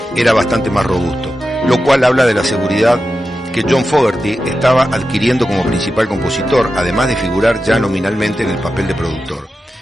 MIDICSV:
0, 0, Header, 1, 6, 480
1, 0, Start_track
1, 0, Key_signature, -4, "minor"
1, 0, Tempo, 502934
1, 104, Time_signature, 4, 2, 24, 8
1, 5383, Tempo, 510638
1, 8812, End_track
2, 0, Start_track
2, 0, Title_t, "Bandoneon"
2, 0, Program_c, 0, 23
2, 0, Note_on_c, 0, 56, 55
2, 0, Note_on_c, 0, 68, 79
2, 211, Note_off_c, 0, 68, 0
2, 215, Note_off_c, 0, 56, 0
2, 238, Note_on_c, 0, 68, 65
2, 243, Note_on_c, 0, 56, 48
2, 290, Note_off_c, 0, 68, 0
2, 294, Note_off_c, 0, 56, 0
2, 363, Note_on_c, 0, 72, 73
2, 376, Note_on_c, 0, 60, 57
2, 588, Note_off_c, 0, 60, 0
2, 604, Note_off_c, 0, 72, 0
2, 604, Note_on_c, 0, 70, 68
2, 610, Note_on_c, 0, 58, 58
2, 709, Note_off_c, 0, 70, 0
2, 714, Note_off_c, 0, 58, 0
2, 849, Note_on_c, 0, 72, 75
2, 856, Note_on_c, 0, 60, 57
2, 1286, Note_off_c, 0, 72, 0
2, 1290, Note_off_c, 0, 60, 0
2, 1330, Note_on_c, 0, 75, 86
2, 1340, Note_on_c, 0, 63, 68
2, 1772, Note_off_c, 0, 63, 0
2, 1805, Note_on_c, 0, 73, 72
2, 1814, Note_off_c, 0, 75, 0
2, 1816, Note_on_c, 0, 61, 55
2, 1909, Note_off_c, 0, 73, 0
2, 1915, Note_off_c, 0, 61, 0
2, 1932, Note_on_c, 0, 72, 67
2, 1944, Note_on_c, 0, 60, 54
2, 2033, Note_off_c, 0, 72, 0
2, 2039, Note_off_c, 0, 60, 0
2, 2047, Note_on_c, 0, 73, 87
2, 2055, Note_on_c, 0, 61, 67
2, 2373, Note_off_c, 0, 73, 0
2, 2377, Note_off_c, 0, 61, 0
2, 2406, Note_on_c, 0, 75, 84
2, 2414, Note_on_c, 0, 63, 73
2, 2732, Note_off_c, 0, 75, 0
2, 2737, Note_off_c, 0, 63, 0
2, 2762, Note_on_c, 0, 73, 90
2, 2766, Note_on_c, 0, 61, 68
2, 3434, Note_off_c, 0, 73, 0
2, 3436, Note_off_c, 0, 61, 0
2, 3486, Note_on_c, 0, 73, 76
2, 3496, Note_on_c, 0, 61, 58
2, 3588, Note_off_c, 0, 73, 0
2, 3597, Note_off_c, 0, 61, 0
2, 3722, Note_on_c, 0, 70, 87
2, 3727, Note_on_c, 0, 58, 64
2, 4047, Note_off_c, 0, 70, 0
2, 4050, Note_off_c, 0, 58, 0
2, 4080, Note_on_c, 0, 70, 70
2, 4085, Note_on_c, 0, 58, 62
2, 4130, Note_off_c, 0, 70, 0
2, 4133, Note_off_c, 0, 58, 0
2, 4200, Note_on_c, 0, 73, 85
2, 4204, Note_on_c, 0, 61, 68
2, 4414, Note_off_c, 0, 73, 0
2, 4416, Note_off_c, 0, 61, 0
2, 4434, Note_on_c, 0, 72, 86
2, 4443, Note_on_c, 0, 60, 67
2, 4458, Note_off_c, 0, 72, 0
2, 4465, Note_off_c, 0, 60, 0
2, 4494, Note_on_c, 0, 70, 73
2, 4547, Note_off_c, 0, 70, 0
2, 4559, Note_on_c, 0, 72, 82
2, 4562, Note_on_c, 0, 60, 61
2, 4662, Note_off_c, 0, 72, 0
2, 4663, Note_off_c, 0, 60, 0
2, 4676, Note_on_c, 0, 73, 88
2, 4681, Note_on_c, 0, 61, 68
2, 5054, Note_off_c, 0, 73, 0
2, 5057, Note_off_c, 0, 61, 0
2, 5088, Note_on_c, 0, 79, 70
2, 5148, Note_off_c, 0, 79, 0
2, 5162, Note_on_c, 0, 77, 91
2, 5169, Note_on_c, 0, 65, 79
2, 5598, Note_off_c, 0, 77, 0
2, 5602, Note_off_c, 0, 65, 0
2, 5641, Note_on_c, 0, 75, 77
2, 5647, Note_on_c, 0, 63, 65
2, 5690, Note_off_c, 0, 75, 0
2, 5695, Note_off_c, 0, 63, 0
2, 5764, Note_on_c, 0, 73, 80
2, 5767, Note_on_c, 0, 61, 65
2, 5865, Note_off_c, 0, 61, 0
2, 5875, Note_off_c, 0, 73, 0
2, 5879, Note_on_c, 0, 64, 71
2, 5881, Note_on_c, 0, 76, 95
2, 6204, Note_off_c, 0, 64, 0
2, 6205, Note_off_c, 0, 76, 0
2, 6230, Note_on_c, 0, 65, 78
2, 6230, Note_on_c, 0, 77, 100
2, 6558, Note_off_c, 0, 65, 0
2, 6585, Note_on_c, 0, 76, 90
2, 6589, Note_on_c, 0, 64, 69
2, 6594, Note_off_c, 0, 77, 0
2, 7267, Note_off_c, 0, 64, 0
2, 7320, Note_on_c, 0, 72, 72
2, 7321, Note_on_c, 0, 60, 57
2, 7324, Note_off_c, 0, 76, 0
2, 7424, Note_off_c, 0, 60, 0
2, 7424, Note_off_c, 0, 72, 0
2, 7558, Note_on_c, 0, 68, 75
2, 7562, Note_on_c, 0, 56, 56
2, 7885, Note_off_c, 0, 68, 0
2, 7887, Note_off_c, 0, 56, 0
2, 7911, Note_on_c, 0, 56, 51
2, 7914, Note_on_c, 0, 68, 65
2, 8018, Note_off_c, 0, 56, 0
2, 8019, Note_off_c, 0, 68, 0
2, 8037, Note_on_c, 0, 60, 60
2, 8038, Note_on_c, 0, 72, 73
2, 8142, Note_off_c, 0, 60, 0
2, 8142, Note_off_c, 0, 72, 0
2, 8283, Note_on_c, 0, 70, 71
2, 8286, Note_on_c, 0, 58, 55
2, 8497, Note_off_c, 0, 70, 0
2, 8498, Note_off_c, 0, 58, 0
2, 8812, End_track
3, 0, Start_track
3, 0, Title_t, "Flute"
3, 0, Program_c, 1, 73
3, 0, Note_on_c, 1, 68, 66
3, 106, Note_off_c, 1, 68, 0
3, 8812, End_track
4, 0, Start_track
4, 0, Title_t, "String section"
4, 0, Program_c, 2, 48
4, 7781, Note_on_c, 2, 60, 43
4, 7783, Note_on_c, 2, 65, 41
4, 7786, Note_on_c, 2, 68, 51
4, 7983, Note_off_c, 2, 60, 0
4, 7984, Note_off_c, 2, 65, 0
4, 7985, Note_off_c, 2, 68, 0
4, 8019, Note_on_c, 2, 60, 77
4, 8020, Note_on_c, 2, 65, 73
4, 8025, Note_on_c, 2, 68, 81
4, 8812, Note_off_c, 2, 60, 0
4, 8812, Note_off_c, 2, 65, 0
4, 8812, Note_off_c, 2, 68, 0
4, 8812, End_track
5, 0, Start_track
5, 0, Title_t, "Upright piano"
5, 0, Program_c, 3, 0
5, 102, Note_on_c, 3, 51, 38
5, 103, Note_on_c, 3, 56, 38
5, 104, Note_on_c, 3, 41, 49
5, 104, Note_on_c, 3, 53, 47
5, 105, Note_on_c, 3, 60, 36
5, 108, Note_on_c, 3, 65, 47
5, 307, Note_off_c, 3, 51, 0
5, 307, Note_off_c, 3, 56, 0
5, 308, Note_off_c, 3, 41, 0
5, 308, Note_off_c, 3, 53, 0
5, 308, Note_off_c, 3, 60, 0
5, 310, Note_off_c, 3, 65, 0
5, 331, Note_on_c, 3, 51, 66
5, 345, Note_on_c, 3, 56, 59
5, 348, Note_on_c, 3, 48, 72
5, 350, Note_on_c, 3, 36, 80
5, 357, Note_on_c, 3, 60, 60
5, 370, Note_on_c, 3, 65, 76
5, 1481, Note_off_c, 3, 51, 0
5, 1488, Note_off_c, 3, 56, 0
5, 1490, Note_off_c, 3, 48, 0
5, 1491, Note_off_c, 3, 36, 0
5, 1495, Note_off_c, 3, 60, 0
5, 1501, Note_off_c, 3, 65, 0
5, 1545, Note_on_c, 3, 51, 64
5, 1545, Note_on_c, 3, 56, 60
5, 1546, Note_on_c, 3, 53, 77
5, 1549, Note_on_c, 3, 41, 80
5, 1549, Note_on_c, 3, 60, 62
5, 1552, Note_on_c, 3, 65, 70
5, 1749, Note_off_c, 3, 51, 0
5, 1749, Note_off_c, 3, 53, 0
5, 1749, Note_off_c, 3, 56, 0
5, 1751, Note_off_c, 3, 41, 0
5, 1751, Note_off_c, 3, 60, 0
5, 1752, Note_off_c, 3, 65, 0
5, 2027, Note_on_c, 3, 41, 53
5, 2027, Note_on_c, 3, 61, 38
5, 2028, Note_on_c, 3, 56, 41
5, 2029, Note_on_c, 3, 53, 53
5, 2032, Note_on_c, 3, 68, 50
5, 2229, Note_off_c, 3, 41, 0
5, 2229, Note_off_c, 3, 56, 0
5, 2229, Note_off_c, 3, 61, 0
5, 2230, Note_off_c, 3, 53, 0
5, 2231, Note_off_c, 3, 68, 0
5, 2252, Note_on_c, 3, 53, 81
5, 2261, Note_on_c, 3, 56, 63
5, 2269, Note_on_c, 3, 41, 77
5, 2275, Note_on_c, 3, 61, 66
5, 2288, Note_on_c, 3, 68, 71
5, 3402, Note_off_c, 3, 56, 0
5, 3406, Note_off_c, 3, 41, 0
5, 3406, Note_off_c, 3, 53, 0
5, 3409, Note_off_c, 3, 61, 0
5, 3416, Note_off_c, 3, 68, 0
5, 3465, Note_on_c, 3, 53, 82
5, 3467, Note_on_c, 3, 56, 64
5, 3469, Note_on_c, 3, 41, 80
5, 3469, Note_on_c, 3, 68, 72
5, 3470, Note_on_c, 3, 61, 63
5, 3666, Note_off_c, 3, 53, 0
5, 3667, Note_off_c, 3, 56, 0
5, 3668, Note_off_c, 3, 41, 0
5, 3668, Note_off_c, 3, 61, 0
5, 3668, Note_off_c, 3, 68, 0
5, 3933, Note_on_c, 3, 53, 42
5, 3935, Note_on_c, 3, 58, 43
5, 3936, Note_on_c, 3, 61, 44
5, 3937, Note_on_c, 3, 46, 52
5, 3939, Note_on_c, 3, 34, 52
5, 3939, Note_on_c, 3, 68, 48
5, 4139, Note_off_c, 3, 53, 0
5, 4140, Note_off_c, 3, 58, 0
5, 4140, Note_off_c, 3, 61, 0
5, 4141, Note_off_c, 3, 46, 0
5, 4142, Note_off_c, 3, 34, 0
5, 4142, Note_off_c, 3, 68, 0
5, 4158, Note_on_c, 3, 53, 72
5, 4173, Note_on_c, 3, 58, 60
5, 4182, Note_on_c, 3, 29, 81
5, 4182, Note_on_c, 3, 41, 77
5, 4188, Note_on_c, 3, 61, 63
5, 4199, Note_on_c, 3, 68, 71
5, 5310, Note_off_c, 3, 53, 0
5, 5317, Note_off_c, 3, 58, 0
5, 5322, Note_off_c, 3, 29, 0
5, 5322, Note_off_c, 3, 41, 0
5, 5325, Note_off_c, 3, 61, 0
5, 5330, Note_off_c, 3, 68, 0
5, 5385, Note_on_c, 3, 53, 67
5, 5385, Note_on_c, 3, 58, 66
5, 5386, Note_on_c, 3, 46, 82
5, 5389, Note_on_c, 3, 61, 60
5, 5390, Note_on_c, 3, 34, 81
5, 5390, Note_on_c, 3, 68, 77
5, 5584, Note_off_c, 3, 46, 0
5, 5584, Note_off_c, 3, 53, 0
5, 5584, Note_off_c, 3, 58, 0
5, 5586, Note_off_c, 3, 34, 0
5, 5586, Note_off_c, 3, 61, 0
5, 5586, Note_off_c, 3, 68, 0
5, 5856, Note_on_c, 3, 55, 38
5, 5857, Note_on_c, 3, 52, 45
5, 5858, Note_on_c, 3, 48, 49
5, 5859, Note_on_c, 3, 36, 52
5, 5860, Note_on_c, 3, 67, 51
5, 5861, Note_on_c, 3, 60, 39
5, 6059, Note_off_c, 3, 48, 0
5, 6059, Note_off_c, 3, 52, 0
5, 6059, Note_off_c, 3, 55, 0
5, 6060, Note_off_c, 3, 36, 0
5, 6060, Note_off_c, 3, 67, 0
5, 6061, Note_off_c, 3, 60, 0
5, 6076, Note_on_c, 3, 48, 68
5, 6093, Note_on_c, 3, 55, 60
5, 6094, Note_on_c, 3, 31, 76
5, 6095, Note_on_c, 3, 43, 79
5, 6103, Note_on_c, 3, 60, 59
5, 6116, Note_on_c, 3, 67, 78
5, 7227, Note_off_c, 3, 48, 0
5, 7235, Note_off_c, 3, 55, 0
5, 7236, Note_off_c, 3, 31, 0
5, 7236, Note_off_c, 3, 43, 0
5, 7240, Note_off_c, 3, 60, 0
5, 7247, Note_off_c, 3, 67, 0
5, 7293, Note_on_c, 3, 52, 63
5, 7294, Note_on_c, 3, 36, 81
5, 7294, Note_on_c, 3, 48, 69
5, 7295, Note_on_c, 3, 55, 62
5, 7295, Note_on_c, 3, 60, 57
5, 7297, Note_on_c, 3, 67, 65
5, 7499, Note_off_c, 3, 36, 0
5, 7499, Note_off_c, 3, 48, 0
5, 7499, Note_off_c, 3, 52, 0
5, 7500, Note_off_c, 3, 55, 0
5, 7500, Note_off_c, 3, 60, 0
5, 7501, Note_off_c, 3, 67, 0
5, 7776, Note_on_c, 3, 53, 51
5, 7777, Note_on_c, 3, 41, 48
5, 7778, Note_on_c, 3, 56, 37
5, 7779, Note_on_c, 3, 68, 46
5, 7782, Note_on_c, 3, 60, 39
5, 7980, Note_off_c, 3, 41, 0
5, 7981, Note_off_c, 3, 53, 0
5, 7981, Note_off_c, 3, 56, 0
5, 7982, Note_off_c, 3, 68, 0
5, 7983, Note_off_c, 3, 60, 0
5, 7998, Note_on_c, 3, 53, 70
5, 8011, Note_on_c, 3, 56, 60
5, 8019, Note_on_c, 3, 48, 72
5, 8020, Note_on_c, 3, 36, 75
5, 8023, Note_on_c, 3, 60, 61
5, 8035, Note_on_c, 3, 68, 72
5, 8812, Note_off_c, 3, 36, 0
5, 8812, Note_off_c, 3, 48, 0
5, 8812, Note_off_c, 3, 53, 0
5, 8812, Note_off_c, 3, 56, 0
5, 8812, Note_off_c, 3, 60, 0
5, 8812, Note_off_c, 3, 68, 0
5, 8812, End_track
6, 0, Start_track
6, 0, Title_t, "Double bass"
6, 0, Program_c, 4, 43
6, 106, Note_on_c, 4, 41, 55
6, 309, Note_off_c, 4, 41, 0
6, 346, Note_on_c, 4, 36, 85
6, 1489, Note_off_c, 4, 36, 0
6, 1552, Note_on_c, 4, 41, 76
6, 1752, Note_off_c, 4, 41, 0
6, 2030, Note_on_c, 4, 41, 56
6, 2231, Note_off_c, 4, 41, 0
6, 2269, Note_on_c, 4, 41, 81
6, 3406, Note_off_c, 4, 41, 0
6, 3470, Note_on_c, 4, 41, 78
6, 3668, Note_off_c, 4, 41, 0
6, 3942, Note_on_c, 4, 34, 57
6, 4144, Note_off_c, 4, 34, 0
6, 4188, Note_on_c, 4, 29, 87
6, 5325, Note_off_c, 4, 29, 0
6, 5387, Note_on_c, 4, 34, 84
6, 5585, Note_off_c, 4, 34, 0
6, 5857, Note_on_c, 4, 36, 57
6, 6059, Note_off_c, 4, 36, 0
6, 6098, Note_on_c, 4, 31, 93
6, 7238, Note_off_c, 4, 31, 0
6, 7300, Note_on_c, 4, 36, 78
6, 7502, Note_off_c, 4, 36, 0
6, 7780, Note_on_c, 4, 41, 54
6, 7982, Note_off_c, 4, 41, 0
6, 8018, Note_on_c, 4, 36, 83
6, 8812, Note_off_c, 4, 36, 0
6, 8812, End_track
0, 0, End_of_file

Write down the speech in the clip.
era bastante más robusto, lo cual habla de la seguridad que John Fogerty estaba adquiriendo como principal compositor, además de figurar ya nominalmente en el papel de productor.